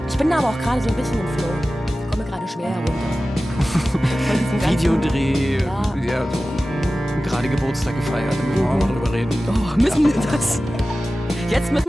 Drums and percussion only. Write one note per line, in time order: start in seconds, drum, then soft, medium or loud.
0.14 kick medium
0.14 closed hi-hat medium
0.38 snare loud
0.38 closed hi-hat medium
0.38 tambourine medium
0.64 closed hi-hat medium
0.89 kick loud
0.89 closed hi-hat loud
1.13 kick medium
1.13 closed hi-hat medium
1.38 snare medium
1.38 closed hi-hat medium
1.38 tambourine medium
1.63 kick medium
1.63 closed hi-hat medium
1.88 kick loud
1.88 closed hi-hat loud
2.12 kick loud
2.12 closed hi-hat medium
2.87 kick loud
2.87 crash medium
3.12 closed hi-hat medium
3.36 snare loud
3.36 closed hi-hat medium
3.36 tambourine medium
3.61 kick medium
3.61 closed hi-hat medium
3.73 snare soft
3.85 kick loud
3.85 closed hi-hat loud
4.10 closed hi-hat medium
4.35 snare loud
4.35 closed hi-hat medium
4.35 tambourine medium
4.60 closed hi-hat medium
4.85 kick loud
4.85 closed hi-hat loud
5.09 kick medium
5.09 closed hi-hat medium
5.34 snare loud
5.34 closed hi-hat medium
5.34 tambourine medium
5.59 kick loud
5.59 closed hi-hat medium
5.84 kick medium
5.84 closed hi-hat medium
6.09 closed hi-hat medium
6.33 snare loud
6.33 closed hi-hat medium
6.33 tambourine medium
6.58 kick loud
6.58 closed hi-hat medium
6.83 kick loud
6.83 closed hi-hat loud
7.08 closed hi-hat medium
7.32 snare loud
7.32 closed hi-hat medium
7.32 tambourine loud
7.57 kick medium
7.57 closed hi-hat medium
7.82 kick loud
7.82 closed hi-hat loud
8.07 closed hi-hat medium
8.31 snare loud
8.31 closed hi-hat medium
8.31 tambourine medium
8.56 closed hi-hat medium
8.81 kick loud
8.81 closed hi-hat loud
9.05 kick medium
9.05 closed hi-hat medium
9.31 snare loud
9.31 closed hi-hat medium
9.31 tambourine medium
9.55 kick medium
9.55 closed hi-hat medium
9.80 kick loud
9.80 snare medium
9.93 snare medium
10.05 high tom medium
10.18 high tom medium
10.29 mid tom medium
10.29 tambourine medium
10.42 mid tom medium
10.54 floor tom loud
10.67 floor tom medium
10.79 kick loud
10.79 crash medium
11.04 closed hi-hat medium
11.30 snare loud
11.30 closed hi-hat medium
11.30 tambourine loud
11.54 kick medium
11.54 closed hi-hat medium
11.79 kick loud
11.79 closed hi-hat loud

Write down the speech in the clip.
Ich bin da aber auch gerade so ein bisschen im Flow. Ich komme gerade schwer herunter. Von diesem ganzen- Videodreh, Ja. Mhm. ja, so gerade Geburtstag gefeiert, da müssen wir auch mal drüber reden. Oh, müssen wir das? Jetzt müssen